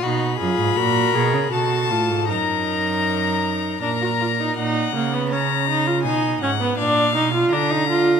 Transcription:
0.03 B2 D#4 F#4 B5
0.39 F#2 F4 G#4
0.59 G#2
0.77 A#2 F#4 A#4
1.15 B2 G#4
1.34 C#3
1.52 B2 F#4 A4 A5
1.90 A2 F4
2.09 G#2
2.28 F#2 D#4 A#4 A#5
3.81 A#2 D4 A#4 A#5
4.01 F#4
4.20 F4
4.40 D#4
4.57 A#2 D#4 F#5
4.95 C#3 A#3
5.14 B3
5.30 C#4 A#5
5.69 D#4
5.87 F4
6.03 B2 D#4 G#5
6.41 G#2 C#4 F#5
6.61 B3
6.78 A#2 D4 F5
7.15 B2 D#4
7.34 F4
7.51 D3 D4 A#5
7.70 D#4
7.89 F4

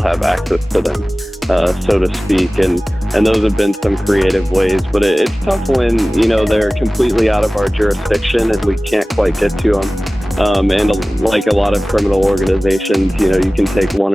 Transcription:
0.00 G#1 D#4, sub drop
0.13 closed hi-hat
0.23 open hi-hat
0.37 G#1 B4, closed hi-hat
0.46 kick, snare, closed hi-hat
0.61 closed hi-hat
0.71 G#1, open hi-hat
0.85 G#1, closed hi-hat
0.93 G#4 B4, kick, closed hi-hat
1.09 closed hi-hat
1.14 G#5
1.19 open hi-hat
1.33 closed hi-hat
1.42 kick, snare, closed hi-hat
1.57 F#1, closed hi-hat
1.67 open hi-hat
1.81 closed hi-hat
1.91 kick, closed hi-hat
2.05 G#1, closed hi-hat
2.14 snare, open hi-hat
2.29 G#1, closed hi-hat
2.38 G#1, kick, snare, closed hi-hat
2.53 closed hi-hat
2.62 G#1, kick, open hi-hat
2.77 closed hi-hat
2.87 kick, closed hi-hat
3.01 G#1, closed hi-hat
3.11 open hi-hat
3.25 G#1, closed hi-hat
3.34 kick, snare, closed hi-hat
3.49 closed hi-hat
3.59 open hi-hat
3.73 closed hi-hat
3.83 G#1, kick, closed hi-hat
3.97 closed hi-hat
4.07 open hi-hat
4.21 G#1 B4, closed hi-hat
4.30 kick, snare, closed hi-hat
4.45 closed hi-hat
4.55 G#1, open hi-hat
4.69 G#1, closed hi-hat
4.79 kick, closed hi-hat
4.93 closed hi-hat
5.03 open hi-hat
5.17 closed hi-hat
5.26 kick, snare, closed hi-hat
5.41 F#1, closed hi-hat
5.51 open hi-hat
5.65 closed hi-hat
5.75 kick, closed hi-hat
5.89 G#1, closed hi-hat
5.98 snare, open hi-hat
6.13 G#1, closed hi-hat
6.22 G#1, kick, snare, closed hi-hat
6.37 D#5, closed hi-hat
6.47 G#1 D#5, kick, open hi-hat
6.61 D#5, closed hi-hat
6.71 D#5, kick, closed hi-hat
6.85 G#1, closed hi-hat
6.95 open hi-hat
7.09 F#1, closed hi-hat
7.18 kick, snare, closed hi-hat
7.33 G#1, closed hi-hat
7.43 open hi-hat
7.57 G#1, closed hi-hat
7.66 F#1 C#4, kick, closed hi-hat
7.81 closed hi-hat
7.91 open hi-hat
8.05 F#1 B4, closed hi-hat
8.14 kick, snare, closed hi-hat
8.29 closed hi-hat
8.39 F#1, open hi-hat
8.53 F#1 F#5, closed hi-hat
8.63 G#4, kick, closed hi-hat
8.77 closed hi-hat
8.87 open hi-hat
9.01 closed hi-hat
9.10 kick, snare, closed hi-hat
9.25 E1, closed hi-hat
9.35 open hi-hat
9.49 closed hi-hat
9.59 kick, closed hi-hat
9.73 F#1, closed hi-hat
9.82 snare, open hi-hat
9.97 F#1, closed hi-hat
10.06 F#1, kick, snare, closed hi-hat
10.21 closed hi-hat
10.31 F#1, kick, open hi-hat
10.45 closed hi-hat
10.55 kick, closed hi-hat
10.69 F#1, closed hi-hat
10.79 open hi-hat
10.93 F#1, closed hi-hat
11.02 kick, snare, closed hi-hat
11.17 closed hi-hat
11.27 open hi-hat
11.41 closed hi-hat
11.51 F#1, kick, closed hi-hat
11.63 E5, closed hi-hat
11.75 open hi-hat
11.89 F#1 B4, closed hi-hat
11.98 kick, snare, closed hi-hat
12.13 closed hi-hat
12.23 F#1, open hi-hat
12.37 F#1, closed hi-hat
12.47 kick, closed hi-hat
12.61 closed hi-hat
12.71 open hi-hat
12.85 closed hi-hat
12.94 kick, snare, closed hi-hat
13.09 E1, closed hi-hat
13.19 open hi-hat
13.33 closed hi-hat
13.42 kick, closed hi-hat
13.57 F#1, closed hi-hat
13.66 snare, open hi-hat
13.81 F#1, closed hi-hat
13.90 F#1, kick, snare, closed hi-hat

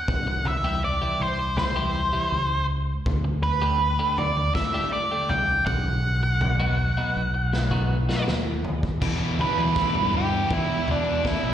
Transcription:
Already playing: F#5
0.08 C2, kick
0.27 muted clean electric guitar stroke
0.45 E5, floor tom, mid tom
0.64 E3 G3 E4 G4
0.83 D5, muted clean electric guitar stroke
1.02 E3 G3 E4 G4
1.20 C2 C5
1.39 muted clean electric guitar stroke
1.57 C5, muted clean electric guitar stroke, snare, floor tom, mid tom
1.76 E3 G3 E4 G4
2.13 E3 G3 E4 G4
2.32 C#2
3.06 D2, kick, floor tom
3.24 muted clean electric guitar stroke
3.43 B4
3.62 D3 A3 D4 G4
3.80 muted clean electric guitar stroke
3.99 D3 A3 D4 G4
4.18 D2 D5, floor tom
4.37 muted clean electric guitar stroke
4.55 E5, muted clean electric guitar stroke, kick, snare
4.74 D3 A3 D4 G4
4.93 D5
5.11 D3 A3 D4 G4
5.29 C2 G5, floor tom
5.66 B1 F#5, kick
6.23 muted clean electric guitar stroke
6.41 floor tom, mid tom
6.60 F#3 B3 D#4 F#4
6.79 muted clean electric guitar stroke
6.97 F#3 B3 D#4 F#4
7.17 B1
7.34 muted clean electric guitar stroke
7.53 muted clean electric guitar stroke, snare
7.71 F#3 B3 D#4 F#4, kick
8.09 F#3 B3 D#4 F#4, snare
8.28 D#2, snare
8.65 floor tom
8.83 kick
9.02 E2 B2 E3, kick, floor tom, crash
9.39 E2 B2 E3 B4, floor tom, mid tom
9.58 E3, floor tom
9.76 E2 B2 E3, kick, snare
9.95 G2, floor tom
10.13 E2 B2 E3 G4, floor tom
10.51 E2 B2 E3 E4, kick, floor tom, mid tom
10.88 E2 B2 E3 D4, floor tom, mid tom
11.25 E2 B2 E3 E4, kick, snare
11.44 B1, floor tom

